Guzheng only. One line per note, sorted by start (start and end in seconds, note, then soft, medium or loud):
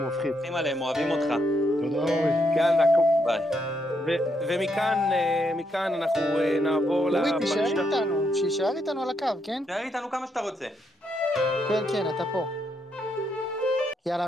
0.00 0.96 C3 medium
0.95 2.88 D3 medium
2.07 4.02 E3 medium
3.52 5.49 C3 medium
4.68 6.63 G3 soft
6.15 8.07 D3 medium
7.41 9.38 G3 medium
7.76 9.06 D4 soft
11.35 13.30 C3 medium